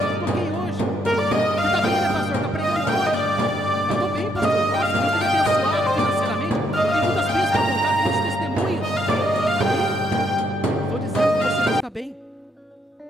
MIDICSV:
0, 0, Header, 1, 7, 480
1, 0, Start_track
1, 0, Key_signature, -2, "minor"
1, 0, Tempo, 518135
1, 255, Time_signature, 2, 2, 24, 8
1, 10935, End_track
2, 0, Start_track
2, 0, Title_t, "Fiddle"
2, 0, Program_c, 0, 110
2, 0, Note_on_c, 0, 74, 72
2, 141, Note_off_c, 0, 74, 0
2, 986, Note_on_c, 0, 70, 67
2, 1094, Note_off_c, 0, 70, 0
2, 1106, Note_on_c, 0, 74, 73
2, 1214, Note_off_c, 0, 74, 0
2, 1236, Note_on_c, 0, 75, 78
2, 1451, Note_off_c, 0, 75, 0
2, 1471, Note_on_c, 0, 77, 78
2, 1689, Note_off_c, 0, 77, 0
2, 1697, Note_on_c, 0, 79, 80
2, 2033, Note_off_c, 0, 79, 0
2, 2433, Note_on_c, 0, 75, 68
2, 2539, Note_off_c, 0, 75, 0
2, 2544, Note_on_c, 0, 77, 74
2, 2662, Note_on_c, 0, 79, 82
2, 2676, Note_off_c, 0, 77, 0
2, 2902, Note_off_c, 0, 79, 0
2, 2915, Note_on_c, 0, 74, 75
2, 3833, Note_off_c, 0, 74, 0
2, 4112, Note_on_c, 0, 75, 77
2, 4443, Note_off_c, 0, 75, 0
2, 4462, Note_on_c, 0, 77, 80
2, 4755, Note_on_c, 0, 81, 61
2, 4769, Note_off_c, 0, 77, 0
2, 4817, Note_on_c, 0, 79, 94
2, 4831, Note_off_c, 0, 81, 0
2, 5045, Note_off_c, 0, 79, 0
2, 5051, Note_on_c, 0, 75, 75
2, 5312, Note_on_c, 0, 74, 74
2, 5326, Note_off_c, 0, 75, 0
2, 5536, Note_off_c, 0, 74, 0
2, 5541, Note_on_c, 0, 74, 60
2, 5877, Note_off_c, 0, 74, 0
2, 6254, Note_on_c, 0, 75, 64
2, 6370, Note_off_c, 0, 75, 0
2, 6378, Note_on_c, 0, 77, 72
2, 6742, Note_on_c, 0, 79, 81
2, 6756, Note_off_c, 0, 77, 0
2, 6955, Note_off_c, 0, 79, 0
2, 6961, Note_on_c, 0, 82, 88
2, 7435, Note_on_c, 0, 77, 70
2, 7449, Note_off_c, 0, 82, 0
2, 7689, Note_off_c, 0, 77, 0
2, 8168, Note_on_c, 0, 75, 73
2, 8308, Note_on_c, 0, 77, 64
2, 8322, Note_off_c, 0, 75, 0
2, 8411, Note_on_c, 0, 74, 64
2, 8425, Note_off_c, 0, 77, 0
2, 8473, Note_on_c, 0, 72, 57
2, 8487, Note_off_c, 0, 74, 0
2, 8543, Note_on_c, 0, 74, 65
2, 8557, Note_off_c, 0, 72, 0
2, 8775, Note_off_c, 0, 74, 0
2, 8781, Note_on_c, 0, 77, 77
2, 8903, Note_on_c, 0, 79, 81
2, 8917, Note_off_c, 0, 77, 0
2, 9620, Note_off_c, 0, 79, 0
2, 10328, Note_on_c, 0, 75, 76
2, 10560, Note_on_c, 0, 77, 88
2, 10574, Note_off_c, 0, 75, 0
2, 10792, Note_off_c, 0, 77, 0
2, 10798, Note_on_c, 0, 79, 89
2, 10935, Note_off_c, 0, 79, 0
2, 10935, End_track
3, 0, Start_track
3, 0, Title_t, "Hurdy-gurdy"
3, 0, Program_c, 1, 110
3, 0, Note_on_c, 1, 74, 84
3, 105, Note_off_c, 1, 74, 0
3, 981, Note_on_c, 1, 70, 75
3, 1094, Note_off_c, 1, 70, 0
3, 1094, Note_on_c, 1, 74, 84
3, 1215, Note_on_c, 1, 75, 85
3, 1216, Note_off_c, 1, 74, 0
3, 1459, Note_off_c, 1, 75, 0
3, 1459, Note_on_c, 1, 77, 96
3, 1708, Note_off_c, 1, 77, 0
3, 1708, Note_on_c, 1, 79, 107
3, 2064, Note_off_c, 1, 79, 0
3, 2442, Note_on_c, 1, 75, 86
3, 2555, Note_off_c, 1, 75, 0
3, 2555, Note_on_c, 1, 77, 85
3, 2676, Note_off_c, 1, 77, 0
3, 2676, Note_on_c, 1, 79, 100
3, 2835, Note_on_c, 1, 75, 58
3, 2845, Note_off_c, 1, 79, 0
3, 2905, Note_off_c, 1, 75, 0
3, 2905, Note_on_c, 1, 74, 86
3, 3865, Note_off_c, 1, 74, 0
3, 4039, Note_on_c, 1, 77, 69
3, 4116, Note_off_c, 1, 77, 0
3, 4116, Note_on_c, 1, 75, 87
3, 4390, Note_on_c, 1, 79, 68
3, 4406, Note_off_c, 1, 75, 0
3, 4462, Note_off_c, 1, 79, 0
3, 4462, Note_on_c, 1, 77, 96
3, 4826, Note_off_c, 1, 77, 0
3, 4826, Note_on_c, 1, 79, 99
3, 5057, Note_off_c, 1, 79, 0
3, 5057, Note_on_c, 1, 75, 91
3, 5304, Note_off_c, 1, 75, 0
3, 5304, Note_on_c, 1, 74, 82
3, 5429, Note_off_c, 1, 74, 0
3, 5429, Note_on_c, 1, 72, 77
3, 5539, Note_off_c, 1, 72, 0
3, 5539, Note_on_c, 1, 74, 78
3, 5902, Note_off_c, 1, 74, 0
3, 6236, Note_on_c, 1, 77, 57
3, 6265, Note_off_c, 1, 77, 0
3, 6267, Note_on_c, 1, 75, 71
3, 6385, Note_off_c, 1, 75, 0
3, 6392, Note_on_c, 1, 77, 79
3, 6752, Note_off_c, 1, 77, 0
3, 6752, Note_on_c, 1, 79, 86
3, 7003, Note_off_c, 1, 79, 0
3, 7003, Note_on_c, 1, 82, 102
3, 7713, Note_off_c, 1, 82, 0
3, 8186, Note_on_c, 1, 75, 79
3, 8304, Note_off_c, 1, 75, 0
3, 8304, Note_on_c, 1, 77, 79
3, 8418, Note_off_c, 1, 77, 0
3, 8418, Note_on_c, 1, 74, 86
3, 8533, Note_on_c, 1, 75, 82
3, 8540, Note_off_c, 1, 74, 0
3, 8774, Note_off_c, 1, 75, 0
3, 8774, Note_on_c, 1, 77, 90
3, 8892, Note_on_c, 1, 79, 93
3, 8898, Note_off_c, 1, 77, 0
3, 9578, Note_off_c, 1, 79, 0
3, 10336, Note_on_c, 1, 75, 91
3, 10572, Note_off_c, 1, 75, 0
3, 10572, Note_on_c, 1, 77, 89
3, 10819, Note_off_c, 1, 77, 0
3, 10819, Note_on_c, 1, 79, 99
3, 10935, Note_off_c, 1, 79, 0
3, 10935, End_track
4, 0, Start_track
4, 0, Title_t, "Oboe"
4, 0, Program_c, 2, 68
4, 0, Note_on_c, 2, 74, 76
4, 141, Note_off_c, 2, 74, 0
4, 983, Note_on_c, 2, 70, 62
4, 1204, Note_off_c, 2, 70, 0
4, 1227, Note_on_c, 2, 75, 87
4, 1702, Note_on_c, 2, 79, 89
4, 1716, Note_off_c, 2, 75, 0
4, 2062, Note_off_c, 2, 79, 0
4, 2419, Note_on_c, 2, 75, 78
4, 2548, Note_on_c, 2, 77, 81
4, 2562, Note_off_c, 2, 75, 0
4, 2670, Note_on_c, 2, 79, 89
4, 2684, Note_off_c, 2, 77, 0
4, 2909, Note_on_c, 2, 74, 76
4, 2922, Note_off_c, 2, 79, 0
4, 3867, Note_off_c, 2, 74, 0
4, 4108, Note_on_c, 2, 75, 79
4, 4459, Note_on_c, 2, 77, 86
4, 4473, Note_off_c, 2, 75, 0
4, 4816, Note_off_c, 2, 77, 0
4, 4821, Note_on_c, 2, 79, 87
4, 5054, Note_on_c, 2, 75, 85
4, 5068, Note_off_c, 2, 79, 0
4, 5298, Note_on_c, 2, 74, 76
4, 5312, Note_off_c, 2, 75, 0
4, 5409, Note_on_c, 2, 72, 72
4, 5423, Note_off_c, 2, 74, 0
4, 5538, Note_on_c, 2, 74, 69
4, 5552, Note_off_c, 2, 72, 0
4, 5901, Note_off_c, 2, 74, 0
4, 6253, Note_on_c, 2, 75, 69
4, 6374, Note_on_c, 2, 77, 75
4, 6388, Note_off_c, 2, 75, 0
4, 6730, Note_on_c, 2, 79, 78
4, 6744, Note_off_c, 2, 77, 0
4, 6968, Note_on_c, 2, 82, 93
4, 6982, Note_off_c, 2, 79, 0
4, 7695, Note_off_c, 2, 82, 0
4, 8179, Note_on_c, 2, 75, 73
4, 8302, Note_on_c, 2, 77, 73
4, 8316, Note_off_c, 2, 75, 0
4, 8432, Note_on_c, 2, 74, 69
4, 8446, Note_off_c, 2, 77, 0
4, 8777, Note_on_c, 2, 77, 77
4, 8790, Note_off_c, 2, 74, 0
4, 8890, Note_on_c, 2, 79, 88
4, 8904, Note_off_c, 2, 77, 0
4, 9614, Note_off_c, 2, 79, 0
4, 10330, Note_on_c, 2, 75, 78
4, 10571, Note_on_c, 2, 77, 87
4, 10585, Note_off_c, 2, 75, 0
4, 10807, Note_on_c, 2, 79, 93
4, 10821, Note_off_c, 2, 77, 0
4, 10935, Note_off_c, 2, 79, 0
4, 10935, End_track
5, 0, Start_track
5, 0, Title_t, "Pipe organ"
5, 0, Program_c, 3, 19
5, 0, Note_on_c, 3, 43, 69
5, 0, Note_on_c, 3, 50, 69
5, 2156, Note_off_c, 3, 43, 0
5, 2157, Note_off_c, 3, 50, 0
5, 2174, Note_on_c, 3, 43, 61
5, 2175, Note_on_c, 3, 50, 65
5, 6012, Note_off_c, 3, 50, 0
5, 6015, Note_off_c, 3, 43, 0
5, 6030, Note_on_c, 3, 50, 66
5, 6033, Note_on_c, 3, 43, 59
5, 9840, Note_off_c, 3, 50, 0
5, 9844, Note_off_c, 3, 43, 0
5, 9859, Note_on_c, 3, 50, 65
5, 9863, Note_on_c, 3, 43, 71
5, 10935, Note_off_c, 3, 43, 0
5, 10935, Note_off_c, 3, 50, 0
5, 10935, End_track
6, 0, Start_track
6, 0, Title_t, "Frame drum"
6, 26, Note_on_c, 9, 64, 70
6, 119, Note_off_c, 9, 64, 0
6, 264, Note_on_c, 9, 64, 92
6, 356, Note_off_c, 9, 64, 0
6, 740, Note_on_c, 9, 64, 84
6, 833, Note_off_c, 9, 64, 0
6, 983, Note_on_c, 9, 64, 68
6, 1076, Note_off_c, 9, 64, 0
6, 1215, Note_on_c, 9, 64, 93
6, 1308, Note_off_c, 9, 64, 0
6, 1457, Note_on_c, 9, 64, 27
6, 1549, Note_off_c, 9, 64, 0
6, 1705, Note_on_c, 9, 64, 83
6, 1798, Note_off_c, 9, 64, 0
6, 1944, Note_on_c, 9, 64, 63
6, 2036, Note_off_c, 9, 64, 0
6, 2174, Note_on_c, 9, 64, 86
6, 2267, Note_off_c, 9, 64, 0
6, 2659, Note_on_c, 9, 64, 86
6, 2752, Note_off_c, 9, 64, 0
6, 3132, Note_on_c, 9, 64, 87
6, 3224, Note_off_c, 9, 64, 0
6, 3614, Note_on_c, 9, 64, 84
6, 3707, Note_off_c, 9, 64, 0
6, 4095, Note_on_c, 9, 64, 93
6, 4187, Note_off_c, 9, 64, 0
6, 4577, Note_on_c, 9, 64, 80
6, 4669, Note_off_c, 9, 64, 0
6, 5060, Note_on_c, 9, 64, 81
6, 5152, Note_off_c, 9, 64, 0
6, 5540, Note_on_c, 9, 64, 76
6, 5632, Note_off_c, 9, 64, 0
6, 5786, Note_on_c, 9, 64, 28
6, 5878, Note_off_c, 9, 64, 0
6, 6028, Note_on_c, 9, 64, 97
6, 6121, Note_off_c, 9, 64, 0
6, 6506, Note_on_c, 9, 64, 75
6, 6599, Note_off_c, 9, 64, 0
6, 6988, Note_on_c, 9, 64, 85
6, 7081, Note_off_c, 9, 64, 0
6, 7460, Note_on_c, 9, 64, 86
6, 7553, Note_off_c, 9, 64, 0
6, 7934, Note_on_c, 9, 64, 102
6, 8026, Note_off_c, 9, 64, 0
6, 8416, Note_on_c, 9, 64, 96
6, 8508, Note_off_c, 9, 64, 0
6, 8898, Note_on_c, 9, 64, 99
6, 8991, Note_off_c, 9, 64, 0
6, 9370, Note_on_c, 9, 64, 81
6, 9463, Note_off_c, 9, 64, 0
6, 9855, Note_on_c, 9, 64, 99
6, 9948, Note_off_c, 9, 64, 0
6, 10333, Note_on_c, 9, 64, 94
6, 10425, Note_off_c, 9, 64, 0
6, 10804, Note_on_c, 9, 64, 91
6, 10897, Note_off_c, 9, 64, 0
6, 10935, End_track
7, 0, Start_track
7, 0, Title_t, "Riq"
7, 11, Note_on_c, 9, 54, 55
7, 103, Note_off_c, 9, 54, 0
7, 250, Note_on_c, 9, 54, 62
7, 343, Note_off_c, 9, 54, 0
7, 497, Note_on_c, 9, 54, 20
7, 589, Note_off_c, 9, 54, 0
7, 734, Note_on_c, 9, 54, 66
7, 827, Note_off_c, 9, 54, 0
7, 972, Note_on_c, 9, 54, 52
7, 1065, Note_off_c, 9, 54, 0
7, 1218, Note_on_c, 9, 54, 63
7, 1311, Note_off_c, 9, 54, 0
7, 1461, Note_on_c, 9, 54, 19
7, 1554, Note_off_c, 9, 54, 0
7, 1697, Note_on_c, 9, 54, 63
7, 1790, Note_off_c, 9, 54, 0
7, 1938, Note_on_c, 9, 54, 44
7, 2031, Note_off_c, 9, 54, 0
7, 2170, Note_on_c, 9, 54, 64
7, 2262, Note_off_c, 9, 54, 0
7, 2658, Note_on_c, 9, 54, 64
7, 2751, Note_off_c, 9, 54, 0
7, 2902, Note_on_c, 9, 54, 54
7, 2995, Note_off_c, 9, 54, 0
7, 3143, Note_on_c, 9, 54, 66
7, 3235, Note_off_c, 9, 54, 0
7, 3624, Note_on_c, 9, 54, 62
7, 3717, Note_off_c, 9, 54, 0
7, 3868, Note_on_c, 9, 54, 50
7, 3961, Note_off_c, 9, 54, 0
7, 4104, Note_on_c, 9, 54, 58
7, 4196, Note_off_c, 9, 54, 0
7, 4586, Note_on_c, 9, 54, 65
7, 4678, Note_off_c, 9, 54, 0
7, 4829, Note_on_c, 9, 54, 56
7, 4922, Note_off_c, 9, 54, 0
7, 5067, Note_on_c, 9, 54, 67
7, 5160, Note_off_c, 9, 54, 0
7, 5550, Note_on_c, 9, 54, 63
7, 5642, Note_off_c, 9, 54, 0
7, 5794, Note_on_c, 9, 54, 52
7, 5886, Note_off_c, 9, 54, 0
7, 6030, Note_on_c, 9, 54, 59
7, 6122, Note_off_c, 9, 54, 0
7, 6514, Note_on_c, 9, 54, 59
7, 6607, Note_off_c, 9, 54, 0
7, 6755, Note_on_c, 9, 54, 52
7, 6848, Note_off_c, 9, 54, 0
7, 6985, Note_on_c, 9, 54, 66
7, 7078, Note_off_c, 9, 54, 0
7, 7467, Note_on_c, 9, 54, 58
7, 7559, Note_off_c, 9, 54, 0
7, 7949, Note_on_c, 9, 54, 65
7, 8041, Note_off_c, 9, 54, 0
7, 8425, Note_on_c, 9, 54, 62
7, 8518, Note_off_c, 9, 54, 0
7, 8667, Note_on_c, 9, 54, 51
7, 8760, Note_off_c, 9, 54, 0
7, 8900, Note_on_c, 9, 54, 60
7, 8992, Note_off_c, 9, 54, 0
7, 9375, Note_on_c, 9, 54, 62
7, 9468, Note_off_c, 9, 54, 0
7, 9619, Note_on_c, 9, 54, 54
7, 9711, Note_off_c, 9, 54, 0
7, 9854, Note_on_c, 9, 54, 75
7, 9947, Note_off_c, 9, 54, 0
7, 10329, Note_on_c, 9, 54, 68
7, 10422, Note_off_c, 9, 54, 0
7, 10575, Note_on_c, 9, 54, 54
7, 10667, Note_off_c, 9, 54, 0
7, 10810, Note_on_c, 9, 54, 59
7, 10902, Note_off_c, 9, 54, 0
7, 10935, End_track
0, 0, End_of_file